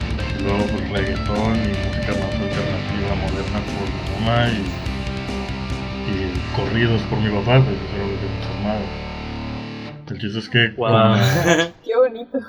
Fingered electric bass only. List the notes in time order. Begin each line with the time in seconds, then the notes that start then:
0.01 D#1
0.10 D1
0.20 D1
0.30 D1
0.40 D1
0.49 F1
0.59 D1
0.68 D1
0.78 D1
0.88 muted fingered electric bass stroke
0.97 D1
1.07 D1
1.16 D1
1.26 D1
1.35 D1
1.45 D1
1.55 D#1
1.64 D1
1.74 D1
1.83 D1
1.93 D1
2.03 F1
2.14 D1
2.22 D1
2.32 D1
2.42 muted fingered electric bass stroke
2.50 D#1
2.70 G1
2.99 D1
3.09 D#1
3.28 F1
3.48 F1
3.68 D2
3.87 F1
4.07 F1
4.26 F1
4.47 C2
4.66 F1
4.86 C2
5.07 C2
5.28 C2
5.49 C2
5.70 C2
5.92 C2
6.14 C2
6.35 D1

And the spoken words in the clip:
Y luego pues reggaetón y música más alternativa, moderna por mi mamá y, y corridos por mi papá, pues eso era lo que me formaba. El chiste es que Wow. cuando- Qué bonito.